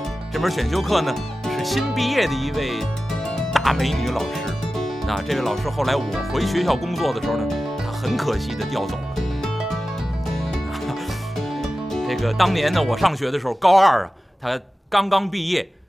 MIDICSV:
0, 0, Header, 1, 6, 480
1, 0, Start_track
1, 0, Key_signature, 2, "major"
1, 0, Tempo, 275609
1, 1062, Time_signature, 4, 2, 24, 8
1, 22757, End_track
2, 0, Start_track
2, 0, Title_t, "Steel-string acoustic guitar"
2, 0, Program_c, 0, 25
2, 81, Note_on_c, 0, 74, 96
2, 246, Note_off_c, 0, 74, 0
2, 840, Note_on_c, 0, 79, 90
2, 1031, Note_off_c, 0, 79, 0
2, 1038, Note_on_c, 0, 78, 85
2, 1304, Note_off_c, 0, 78, 0
2, 1311, Note_on_c, 0, 79, 105
2, 1526, Note_off_c, 0, 79, 0
2, 1526, Note_on_c, 0, 81, 96
2, 1797, Note_off_c, 0, 81, 0
2, 1797, Note_on_c, 0, 82, 126
2, 2012, Note_off_c, 0, 82, 0
2, 2025, Note_on_c, 0, 81, 94
2, 2274, Note_off_c, 0, 81, 0
2, 2274, Note_on_c, 0, 79, 94
2, 2490, Note_off_c, 0, 79, 0
2, 2506, Note_on_c, 0, 78, 91
2, 2760, Note_off_c, 0, 78, 0
2, 2765, Note_on_c, 0, 73, 91
2, 3873, Note_off_c, 0, 73, 0
2, 4886, Note_on_c, 0, 73, 84
2, 5150, Note_off_c, 0, 73, 0
2, 5167, Note_on_c, 0, 74, 93
2, 5377, Note_off_c, 0, 74, 0
2, 5391, Note_on_c, 0, 76, 91
2, 5643, Note_off_c, 0, 76, 0
2, 5664, Note_on_c, 0, 77, 111
2, 5866, Note_off_c, 0, 77, 0
2, 5882, Note_on_c, 0, 76, 89
2, 6129, Note_off_c, 0, 76, 0
2, 6148, Note_on_c, 0, 77, 98
2, 6348, Note_off_c, 0, 77, 0
2, 6360, Note_on_c, 0, 78, 97
2, 6603, Note_off_c, 0, 78, 0
2, 6610, Note_on_c, 0, 79, 112
2, 6838, Note_off_c, 0, 79, 0
2, 6838, Note_on_c, 0, 78, 90
2, 7083, Note_off_c, 0, 78, 0
2, 7090, Note_on_c, 0, 76, 94
2, 7299, Note_off_c, 0, 76, 0
2, 7312, Note_on_c, 0, 74, 92
2, 7563, Note_off_c, 0, 74, 0
2, 7577, Note_on_c, 0, 73, 110
2, 7782, Note_off_c, 0, 73, 0
2, 7804, Note_on_c, 0, 74, 105
2, 8050, Note_off_c, 0, 74, 0
2, 8053, Note_on_c, 0, 69, 105
2, 8181, Note_off_c, 0, 69, 0
2, 9004, Note_on_c, 0, 74, 92
2, 9215, Note_off_c, 0, 74, 0
2, 9254, Note_on_c, 0, 73, 87
2, 9495, Note_off_c, 0, 73, 0
2, 9505, Note_on_c, 0, 78, 99
2, 9943, Note_off_c, 0, 78, 0
2, 22757, End_track
3, 0, Start_track
3, 0, Title_t, "Resonator guitar played with a steel bar"
3, 0, Program_c, 1, 25
3, 0, Note_on_c, 1, 69, 110
3, 2691, Note_off_c, 1, 69, 0
3, 2980, Note_on_c, 1, 69, 104
3, 6827, Note_on_c, 1, 66, 84
3, 6937, Note_off_c, 1, 69, 0
3, 10378, Note_off_c, 1, 66, 0
3, 10683, Note_on_c, 1, 64, 91
3, 12575, Note_off_c, 1, 64, 0
3, 12582, Note_on_c, 1, 62, 92
3, 16429, Note_on_c, 1, 69, 111
3, 16538, Note_off_c, 1, 62, 0
3, 18059, Note_off_c, 1, 69, 0
3, 18339, Note_on_c, 1, 66, 101
3, 22173, Note_on_c, 1, 64, 106
3, 22295, Note_off_c, 1, 66, 0
3, 22757, Note_off_c, 1, 64, 0
3, 22757, End_track
4, 0, Start_track
4, 0, Title_t, "Five-string banjo"
4, 0, Program_c, 2, 105
4, 0, Note_on_c, 2, 57, 68
4, 105, Note_on_c, 2, 62, 68
4, 347, Note_off_c, 2, 62, 0
4, 367, Note_on_c, 2, 62, 61
4, 581, Note_off_c, 2, 57, 0
4, 588, Note_on_c, 2, 57, 66
4, 828, Note_off_c, 2, 62, 0
4, 849, Note_on_c, 2, 62, 64
4, 1051, Note_off_c, 2, 62, 0
4, 1072, Note_on_c, 2, 62, 67
4, 1310, Note_off_c, 2, 62, 0
4, 1330, Note_on_c, 2, 62, 60
4, 1555, Note_on_c, 2, 50, 61
4, 1811, Note_off_c, 2, 57, 0
4, 1818, Note_on_c, 2, 57, 69
4, 1982, Note_off_c, 2, 62, 0
4, 2028, Note_on_c, 2, 62, 72
4, 2240, Note_off_c, 2, 50, 0
4, 2262, Note_off_c, 2, 62, 0
4, 2283, Note_on_c, 2, 62, 59
4, 2497, Note_off_c, 2, 57, 0
4, 2504, Note_on_c, 2, 57, 71
4, 2747, Note_off_c, 2, 62, 0
4, 2768, Note_on_c, 2, 62, 58
4, 2977, Note_off_c, 2, 57, 0
4, 2984, Note_off_c, 2, 62, 0
4, 2984, Note_on_c, 2, 55, 71
4, 3091, Note_off_c, 2, 55, 0
4, 3091, Note_on_c, 2, 57, 76
4, 3247, Note_on_c, 2, 64, 58
4, 3463, Note_on_c, 2, 67, 58
4, 3464, Note_off_c, 2, 57, 0
4, 3729, Note_on_c, 2, 57, 65
4, 3900, Note_off_c, 2, 64, 0
4, 3923, Note_off_c, 2, 67, 0
4, 3944, Note_on_c, 2, 67, 67
4, 4213, Note_on_c, 2, 64, 61
4, 4420, Note_off_c, 2, 57, 0
4, 4427, Note_on_c, 2, 57, 72
4, 4635, Note_off_c, 2, 67, 0
4, 4682, Note_on_c, 2, 67, 64
4, 4863, Note_off_c, 2, 64, 0
4, 4902, Note_on_c, 2, 61, 64
4, 5338, Note_off_c, 2, 67, 0
4, 5386, Note_on_c, 2, 67, 60
4, 5438, Note_off_c, 2, 57, 0
4, 5593, Note_off_c, 2, 61, 0
4, 5645, Note_on_c, 2, 57, 70
4, 5864, Note_on_c, 2, 64, 68
4, 6076, Note_off_c, 2, 67, 0
4, 6117, Note_off_c, 2, 57, 0
4, 6124, Note_on_c, 2, 57, 61
4, 6330, Note_on_c, 2, 61, 59
4, 6555, Note_off_c, 2, 64, 0
4, 6599, Note_on_c, 2, 64, 62
4, 6809, Note_off_c, 2, 57, 0
4, 6816, Note_on_c, 2, 57, 72
4, 6817, Note_off_c, 2, 61, 0
4, 6820, Note_off_c, 2, 64, 0
4, 7089, Note_on_c, 2, 62, 62
4, 7297, Note_off_c, 2, 62, 0
4, 7304, Note_on_c, 2, 62, 62
4, 7511, Note_off_c, 2, 57, 0
4, 7561, Note_on_c, 2, 57, 76
4, 7777, Note_off_c, 2, 62, 0
4, 7784, Note_on_c, 2, 62, 66
4, 8039, Note_off_c, 2, 62, 0
4, 8046, Note_on_c, 2, 62, 60
4, 8217, Note_off_c, 2, 57, 0
4, 8267, Note_on_c, 2, 57, 75
4, 8521, Note_off_c, 2, 62, 0
4, 8528, Note_on_c, 2, 62, 68
4, 8718, Note_off_c, 2, 57, 0
4, 8739, Note_on_c, 2, 57, 79
4, 8988, Note_off_c, 2, 62, 0
4, 9009, Note_on_c, 2, 62, 60
4, 9206, Note_off_c, 2, 62, 0
4, 9227, Note_on_c, 2, 62, 59
4, 9432, Note_off_c, 2, 57, 0
4, 9498, Note_on_c, 2, 57, 73
4, 9694, Note_off_c, 2, 62, 0
4, 9715, Note_on_c, 2, 62, 65
4, 9956, Note_off_c, 2, 62, 0
4, 9977, Note_on_c, 2, 62, 64
4, 10146, Note_off_c, 2, 57, 0
4, 10190, Note_on_c, 2, 57, 71
4, 10434, Note_off_c, 2, 62, 0
4, 10454, Note_on_c, 2, 62, 69
4, 10667, Note_off_c, 2, 57, 0
4, 10667, Note_off_c, 2, 62, 0
4, 10712, Note_on_c, 2, 67, 84
4, 10958, Note_off_c, 2, 67, 0
4, 10968, Note_on_c, 2, 69, 94
4, 11149, Note_on_c, 2, 67, 55
4, 11441, Note_off_c, 2, 69, 0
4, 11449, Note_on_c, 2, 71, 93
4, 11631, Note_off_c, 2, 71, 0
4, 11644, Note_on_c, 2, 69, 90
4, 11837, Note_off_c, 2, 67, 0
4, 11895, Note_on_c, 2, 55, 62
4, 12128, Note_off_c, 2, 69, 0
4, 12153, Note_on_c, 2, 67, 88
4, 12399, Note_off_c, 2, 67, 0
4, 12405, Note_on_c, 2, 66, 81
4, 12544, Note_off_c, 2, 55, 0
4, 12593, Note_off_c, 2, 66, 0
4, 12614, Note_on_c, 2, 66, 94
4, 13086, Note_off_c, 2, 66, 0
4, 13093, Note_on_c, 2, 69, 91
4, 13332, Note_on_c, 2, 57, 71
4, 13566, Note_off_c, 2, 69, 0
4, 13573, Note_on_c, 2, 71, 107
4, 13804, Note_off_c, 2, 71, 0
4, 13829, Note_on_c, 2, 69, 93
4, 14041, Note_off_c, 2, 69, 0
4, 14060, Note_on_c, 2, 74, 111
4, 14280, Note_off_c, 2, 74, 0
4, 14287, Note_on_c, 2, 62, 63
4, 14479, Note_off_c, 2, 62, 0
4, 14500, Note_on_c, 2, 62, 62
4, 14800, Note_on_c, 2, 71, 96
4, 14853, Note_off_c, 2, 57, 0
4, 14998, Note_off_c, 2, 71, 0
4, 15005, Note_on_c, 2, 69, 96
4, 15192, Note_off_c, 2, 62, 0
4, 15248, Note_on_c, 2, 57, 66
4, 15488, Note_off_c, 2, 69, 0
4, 15492, Note_on_c, 2, 66, 95
4, 15717, Note_off_c, 2, 57, 0
4, 15724, Note_on_c, 2, 57, 58
4, 15966, Note_off_c, 2, 66, 0
4, 15973, Note_on_c, 2, 71, 88
4, 16201, Note_off_c, 2, 71, 0
4, 16208, Note_on_c, 2, 62, 64
4, 16417, Note_on_c, 2, 61, 62
4, 16424, Note_off_c, 2, 62, 0
4, 16722, Note_on_c, 2, 76, 98
4, 16896, Note_on_c, 2, 67, 60
4, 16948, Note_off_c, 2, 57, 0
4, 17110, Note_off_c, 2, 61, 0
4, 17197, Note_off_c, 2, 76, 0
4, 17204, Note_on_c, 2, 73, 90
4, 17400, Note_off_c, 2, 73, 0
4, 17407, Note_on_c, 2, 71, 91
4, 17590, Note_off_c, 2, 67, 0
4, 17639, Note_off_c, 2, 71, 0
4, 17646, Note_on_c, 2, 64, 61
4, 17863, Note_off_c, 2, 64, 0
4, 17870, Note_on_c, 2, 69, 86
4, 18112, Note_on_c, 2, 57, 58
4, 18210, Note_off_c, 2, 69, 0
4, 18231, Note_on_c, 2, 71, 68
4, 18342, Note_off_c, 2, 71, 0
4, 18349, Note_on_c, 2, 69, 89
4, 18589, Note_off_c, 2, 57, 0
4, 18596, Note_on_c, 2, 57, 59
4, 18808, Note_on_c, 2, 62, 58
4, 19037, Note_off_c, 2, 69, 0
4, 19090, Note_off_c, 2, 62, 0
4, 19097, Note_on_c, 2, 71, 99
4, 19314, Note_off_c, 2, 71, 0
4, 19325, Note_on_c, 2, 74, 105
4, 19539, Note_off_c, 2, 57, 0
4, 19546, Note_on_c, 2, 57, 63
4, 19774, Note_off_c, 2, 74, 0
4, 19781, Note_on_c, 2, 78, 107
4, 20027, Note_off_c, 2, 78, 0
4, 20034, Note_on_c, 2, 62, 64
4, 20278, Note_on_c, 2, 74, 96
4, 20509, Note_off_c, 2, 57, 0
4, 20516, Note_on_c, 2, 57, 61
4, 20693, Note_off_c, 2, 62, 0
4, 20732, Note_on_c, 2, 62, 58
4, 20985, Note_off_c, 2, 57, 0
4, 20992, Note_on_c, 2, 57, 73
4, 21191, Note_off_c, 2, 62, 0
4, 21212, Note_on_c, 2, 62, 72
4, 21423, Note_off_c, 2, 74, 0
4, 21472, Note_off_c, 2, 57, 0
4, 21479, Note_on_c, 2, 57, 63
4, 21681, Note_off_c, 2, 62, 0
4, 21702, Note_on_c, 2, 62, 60
4, 21945, Note_off_c, 2, 62, 0
4, 21966, Note_on_c, 2, 62, 63
4, 22182, Note_off_c, 2, 62, 0
4, 22189, Note_on_c, 2, 64, 62
4, 22437, Note_off_c, 2, 57, 0
4, 22444, Note_on_c, 2, 57, 63
4, 22654, Note_off_c, 2, 64, 0
4, 22661, Note_on_c, 2, 73, 84
4, 22757, Note_off_c, 2, 57, 0
4, 22757, Note_off_c, 2, 73, 0
4, 22757, End_track
5, 0, Start_track
5, 0, Title_t, "Steel-string acoustic guitar"
5, 0, Program_c, 3, 25
5, 107, Note_on_c, 3, 45, 94
5, 576, Note_on_c, 3, 50, 86
5, 586, Note_on_c, 3, 57, 94
5, 599, Note_on_c, 3, 62, 104
5, 602, Note_on_c, 3, 66, 102
5, 1022, Note_off_c, 3, 45, 0
5, 1038, Note_off_c, 3, 50, 0
5, 1043, Note_off_c, 3, 57, 0
5, 1049, Note_off_c, 3, 62, 0
5, 1051, Note_off_c, 3, 66, 0
5, 1062, Note_on_c, 3, 50, 98
5, 1519, Note_off_c, 3, 50, 0
5, 1540, Note_on_c, 3, 50, 87
5, 1552, Note_on_c, 3, 57, 93
5, 1559, Note_on_c, 3, 62, 99
5, 1562, Note_on_c, 3, 66, 104
5, 2000, Note_off_c, 3, 50, 0
5, 2006, Note_off_c, 3, 57, 0
5, 2009, Note_off_c, 3, 62, 0
5, 2011, Note_off_c, 3, 66, 0
5, 2030, Note_on_c, 3, 45, 101
5, 2499, Note_on_c, 3, 50, 94
5, 2505, Note_on_c, 3, 57, 99
5, 2514, Note_on_c, 3, 62, 103
5, 2521, Note_on_c, 3, 66, 98
5, 2943, Note_off_c, 3, 45, 0
5, 2960, Note_off_c, 3, 50, 0
5, 2962, Note_off_c, 3, 57, 0
5, 2967, Note_off_c, 3, 62, 0
5, 2971, Note_off_c, 3, 66, 0
5, 2984, Note_on_c, 3, 45, 96
5, 3456, Note_on_c, 3, 52, 93
5, 3473, Note_on_c, 3, 57, 88
5, 3478, Note_on_c, 3, 61, 85
5, 3485, Note_on_c, 3, 64, 98
5, 3900, Note_off_c, 3, 45, 0
5, 3918, Note_off_c, 3, 52, 0
5, 3927, Note_off_c, 3, 57, 0
5, 3929, Note_off_c, 3, 61, 0
5, 3933, Note_off_c, 3, 64, 0
5, 3944, Note_on_c, 3, 40, 93
5, 4419, Note_on_c, 3, 52, 85
5, 4436, Note_on_c, 3, 57, 87
5, 4442, Note_on_c, 3, 61, 95
5, 4449, Note_on_c, 3, 64, 95
5, 4672, Note_off_c, 3, 64, 0
5, 4674, Note_off_c, 3, 52, 0
5, 4683, Note_off_c, 3, 57, 0
5, 4686, Note_off_c, 3, 61, 0
5, 4693, Note_on_c, 3, 64, 64
5, 4722, Note_on_c, 3, 61, 55
5, 4861, Note_off_c, 3, 40, 0
5, 4898, Note_off_c, 3, 64, 0
5, 4909, Note_on_c, 3, 45, 100
5, 4912, Note_off_c, 3, 61, 0
5, 5390, Note_on_c, 3, 52, 86
5, 5402, Note_on_c, 3, 57, 96
5, 5410, Note_on_c, 3, 61, 107
5, 5418, Note_on_c, 3, 64, 97
5, 5823, Note_off_c, 3, 45, 0
5, 5845, Note_off_c, 3, 52, 0
5, 5851, Note_off_c, 3, 57, 0
5, 5855, Note_off_c, 3, 61, 0
5, 5859, Note_off_c, 3, 64, 0
5, 5882, Note_on_c, 3, 40, 97
5, 6343, Note_on_c, 3, 52, 89
5, 6352, Note_on_c, 3, 57, 96
5, 6362, Note_on_c, 3, 61, 112
5, 6375, Note_on_c, 3, 64, 104
5, 6790, Note_off_c, 3, 40, 0
5, 6801, Note_off_c, 3, 52, 0
5, 6806, Note_off_c, 3, 57, 0
5, 6811, Note_off_c, 3, 61, 0
5, 6818, Note_off_c, 3, 64, 0
5, 6832, Note_on_c, 3, 50, 100
5, 7276, Note_off_c, 3, 50, 0
5, 7297, Note_on_c, 3, 50, 89
5, 7309, Note_on_c, 3, 57, 89
5, 7318, Note_on_c, 3, 62, 90
5, 7323, Note_on_c, 3, 66, 101
5, 7759, Note_off_c, 3, 50, 0
5, 7765, Note_off_c, 3, 57, 0
5, 7769, Note_off_c, 3, 62, 0
5, 7772, Note_off_c, 3, 66, 0
5, 7788, Note_on_c, 3, 45, 104
5, 8249, Note_on_c, 3, 50, 92
5, 8261, Note_on_c, 3, 57, 89
5, 8272, Note_on_c, 3, 62, 100
5, 8276, Note_on_c, 3, 66, 100
5, 8702, Note_off_c, 3, 45, 0
5, 8715, Note_off_c, 3, 50, 0
5, 8720, Note_off_c, 3, 57, 0
5, 8726, Note_off_c, 3, 62, 0
5, 8728, Note_off_c, 3, 66, 0
5, 8740, Note_on_c, 3, 50, 97
5, 9204, Note_off_c, 3, 50, 0
5, 9225, Note_on_c, 3, 50, 92
5, 9235, Note_on_c, 3, 57, 101
5, 9243, Note_on_c, 3, 62, 86
5, 9253, Note_on_c, 3, 66, 101
5, 9461, Note_off_c, 3, 66, 0
5, 9477, Note_off_c, 3, 50, 0
5, 9482, Note_off_c, 3, 57, 0
5, 9482, Note_on_c, 3, 66, 57
5, 9486, Note_off_c, 3, 62, 0
5, 9508, Note_on_c, 3, 62, 52
5, 9692, Note_off_c, 3, 66, 0
5, 9704, Note_on_c, 3, 45, 98
5, 9705, Note_off_c, 3, 62, 0
5, 10177, Note_on_c, 3, 50, 95
5, 10191, Note_on_c, 3, 57, 99
5, 10197, Note_on_c, 3, 62, 97
5, 10205, Note_on_c, 3, 66, 98
5, 10620, Note_off_c, 3, 45, 0
5, 10638, Note_off_c, 3, 50, 0
5, 10645, Note_off_c, 3, 57, 0
5, 10648, Note_off_c, 3, 62, 0
5, 10652, Note_off_c, 3, 66, 0
5, 10661, Note_on_c, 3, 43, 92
5, 11149, Note_on_c, 3, 50, 85
5, 11157, Note_on_c, 3, 55, 92
5, 11165, Note_on_c, 3, 59, 98
5, 11176, Note_on_c, 3, 67, 89
5, 11579, Note_off_c, 3, 43, 0
5, 11604, Note_off_c, 3, 50, 0
5, 11609, Note_off_c, 3, 55, 0
5, 11613, Note_off_c, 3, 59, 0
5, 11618, Note_off_c, 3, 67, 0
5, 11627, Note_on_c, 3, 47, 92
5, 12084, Note_off_c, 3, 47, 0
5, 12115, Note_on_c, 3, 49, 96
5, 12568, Note_off_c, 3, 49, 0
5, 12600, Note_on_c, 3, 50, 90
5, 13041, Note_off_c, 3, 50, 0
5, 13062, Note_on_c, 3, 50, 90
5, 13068, Note_on_c, 3, 57, 87
5, 13079, Note_on_c, 3, 62, 87
5, 13087, Note_on_c, 3, 66, 91
5, 13521, Note_off_c, 3, 50, 0
5, 13524, Note_off_c, 3, 57, 0
5, 13530, Note_off_c, 3, 62, 0
5, 13534, Note_off_c, 3, 66, 0
5, 13548, Note_on_c, 3, 45, 89
5, 14015, Note_on_c, 3, 50, 89
5, 14030, Note_on_c, 3, 57, 95
5, 14033, Note_on_c, 3, 62, 100
5, 14048, Note_on_c, 3, 66, 93
5, 14463, Note_off_c, 3, 45, 0
5, 14477, Note_off_c, 3, 50, 0
5, 14485, Note_off_c, 3, 57, 0
5, 14486, Note_off_c, 3, 62, 0
5, 14494, Note_off_c, 3, 66, 0
5, 14508, Note_on_c, 3, 50, 92
5, 14963, Note_off_c, 3, 50, 0
5, 14984, Note_on_c, 3, 50, 90
5, 14996, Note_on_c, 3, 57, 83
5, 15000, Note_on_c, 3, 62, 94
5, 15006, Note_on_c, 3, 66, 99
5, 15229, Note_off_c, 3, 66, 0
5, 15237, Note_off_c, 3, 50, 0
5, 15242, Note_off_c, 3, 57, 0
5, 15244, Note_off_c, 3, 62, 0
5, 15250, Note_on_c, 3, 66, 64
5, 15279, Note_on_c, 3, 62, 55
5, 15456, Note_off_c, 3, 66, 0
5, 15471, Note_off_c, 3, 62, 0
5, 15477, Note_on_c, 3, 45, 103
5, 15952, Note_on_c, 3, 50, 91
5, 15959, Note_on_c, 3, 57, 103
5, 15972, Note_on_c, 3, 62, 101
5, 15979, Note_on_c, 3, 66, 107
5, 16387, Note_off_c, 3, 45, 0
5, 16406, Note_off_c, 3, 50, 0
5, 16410, Note_off_c, 3, 57, 0
5, 16416, Note_off_c, 3, 62, 0
5, 16419, Note_off_c, 3, 66, 0
5, 16433, Note_on_c, 3, 45, 94
5, 16899, Note_on_c, 3, 52, 83
5, 16914, Note_on_c, 3, 57, 91
5, 16923, Note_on_c, 3, 61, 93
5, 16924, Note_on_c, 3, 64, 90
5, 17344, Note_off_c, 3, 45, 0
5, 17359, Note_off_c, 3, 52, 0
5, 17366, Note_off_c, 3, 57, 0
5, 17371, Note_off_c, 3, 61, 0
5, 17372, Note_off_c, 3, 64, 0
5, 17379, Note_on_c, 3, 40, 93
5, 17859, Note_on_c, 3, 52, 96
5, 17871, Note_on_c, 3, 57, 100
5, 17885, Note_on_c, 3, 61, 110
5, 17888, Note_on_c, 3, 64, 106
5, 18297, Note_off_c, 3, 40, 0
5, 18319, Note_off_c, 3, 52, 0
5, 18325, Note_off_c, 3, 57, 0
5, 18332, Note_off_c, 3, 61, 0
5, 18333, Note_off_c, 3, 64, 0
5, 18348, Note_on_c, 3, 50, 100
5, 18799, Note_off_c, 3, 50, 0
5, 18820, Note_on_c, 3, 50, 83
5, 18832, Note_on_c, 3, 57, 89
5, 18837, Note_on_c, 3, 62, 93
5, 18846, Note_on_c, 3, 66, 94
5, 19279, Note_off_c, 3, 50, 0
5, 19285, Note_off_c, 3, 57, 0
5, 19288, Note_off_c, 3, 62, 0
5, 19292, Note_off_c, 3, 66, 0
5, 19300, Note_on_c, 3, 45, 96
5, 19779, Note_on_c, 3, 50, 92
5, 19792, Note_on_c, 3, 57, 97
5, 19798, Note_on_c, 3, 62, 100
5, 19813, Note_on_c, 3, 66, 97
5, 20217, Note_off_c, 3, 45, 0
5, 20239, Note_off_c, 3, 50, 0
5, 20245, Note_off_c, 3, 57, 0
5, 20248, Note_off_c, 3, 62, 0
5, 20255, Note_off_c, 3, 66, 0
5, 20265, Note_on_c, 3, 50, 98
5, 20704, Note_off_c, 3, 50, 0
5, 20725, Note_on_c, 3, 50, 96
5, 20737, Note_on_c, 3, 57, 87
5, 20744, Note_on_c, 3, 62, 100
5, 20759, Note_on_c, 3, 66, 109
5, 21191, Note_off_c, 3, 50, 0
5, 21197, Note_off_c, 3, 57, 0
5, 21201, Note_off_c, 3, 62, 0
5, 21208, Note_off_c, 3, 66, 0
5, 21220, Note_on_c, 3, 45, 101
5, 21691, Note_on_c, 3, 50, 92
5, 21695, Note_on_c, 3, 57, 94
5, 21707, Note_on_c, 3, 62, 105
5, 21717, Note_on_c, 3, 66, 115
5, 21934, Note_off_c, 3, 66, 0
5, 21949, Note_off_c, 3, 50, 0
5, 21951, Note_off_c, 3, 57, 0
5, 21954, Note_on_c, 3, 66, 62
5, 21957, Note_off_c, 3, 62, 0
5, 21979, Note_on_c, 3, 62, 55
5, 22137, Note_off_c, 3, 45, 0
5, 22167, Note_off_c, 3, 66, 0
5, 22180, Note_off_c, 3, 62, 0
5, 22184, Note_on_c, 3, 45, 102
5, 22640, Note_on_c, 3, 52, 86
5, 22653, Note_on_c, 3, 57, 97
5, 22662, Note_on_c, 3, 61, 105
5, 22671, Note_on_c, 3, 64, 108
5, 22757, Note_off_c, 3, 45, 0
5, 22757, Note_off_c, 3, 52, 0
5, 22757, Note_off_c, 3, 57, 0
5, 22757, Note_off_c, 3, 61, 0
5, 22757, Note_off_c, 3, 64, 0
5, 22757, End_track
6, 0, Start_track
6, 0, Title_t, "Upright bass"
6, 0, Program_c, 4, 32
6, 109, Note_on_c, 4, 33, 88
6, 713, Note_off_c, 4, 33, 0
6, 1068, Note_on_c, 4, 38, 93
6, 1672, Note_off_c, 4, 38, 0
6, 2024, Note_on_c, 4, 33, 83
6, 2629, Note_off_c, 4, 33, 0
6, 2977, Note_on_c, 4, 33, 92
6, 3584, Note_off_c, 4, 33, 0
6, 3928, Note_on_c, 4, 28, 89
6, 4538, Note_off_c, 4, 28, 0
6, 4906, Note_on_c, 4, 33, 96
6, 5510, Note_off_c, 4, 33, 0
6, 5870, Note_on_c, 4, 35, 87
6, 6275, Note_off_c, 4, 35, 0
6, 6345, Note_on_c, 4, 37, 84
6, 6753, Note_off_c, 4, 37, 0
6, 6823, Note_on_c, 4, 38, 101
6, 7429, Note_off_c, 4, 38, 0
6, 7782, Note_on_c, 4, 33, 88
6, 8388, Note_off_c, 4, 33, 0
6, 8749, Note_on_c, 4, 38, 99
6, 9353, Note_off_c, 4, 38, 0
6, 9710, Note_on_c, 4, 33, 88
6, 10313, Note_off_c, 4, 33, 0
6, 10674, Note_on_c, 4, 31, 92
6, 11276, Note_off_c, 4, 31, 0
6, 11635, Note_on_c, 4, 38, 86
6, 12236, Note_off_c, 4, 38, 0
6, 12588, Note_on_c, 4, 38, 92
6, 13192, Note_off_c, 4, 38, 0
6, 13557, Note_on_c, 4, 33, 93
6, 14158, Note_off_c, 4, 33, 0
6, 14515, Note_on_c, 4, 38, 97
6, 15117, Note_off_c, 4, 38, 0
6, 15478, Note_on_c, 4, 37, 86
6, 15880, Note_off_c, 4, 37, 0
6, 15956, Note_on_c, 4, 35, 80
6, 16358, Note_off_c, 4, 35, 0
6, 16430, Note_on_c, 4, 33, 96
6, 16730, Note_off_c, 4, 33, 0
6, 16899, Note_on_c, 4, 33, 92
6, 17308, Note_off_c, 4, 33, 0
6, 17388, Note_on_c, 4, 35, 88
6, 17794, Note_off_c, 4, 35, 0
6, 17866, Note_on_c, 4, 37, 89
6, 18272, Note_off_c, 4, 37, 0
6, 18344, Note_on_c, 4, 38, 94
6, 18949, Note_off_c, 4, 38, 0
6, 19292, Note_on_c, 4, 33, 92
6, 19900, Note_off_c, 4, 33, 0
6, 20250, Note_on_c, 4, 38, 92
6, 20859, Note_off_c, 4, 38, 0
6, 21216, Note_on_c, 4, 33, 91
6, 21823, Note_off_c, 4, 33, 0
6, 22176, Note_on_c, 4, 33, 102
6, 22480, Note_off_c, 4, 33, 0
6, 22646, Note_on_c, 4, 33, 85
6, 22757, Note_off_c, 4, 33, 0
6, 22757, End_track
0, 0, End_of_file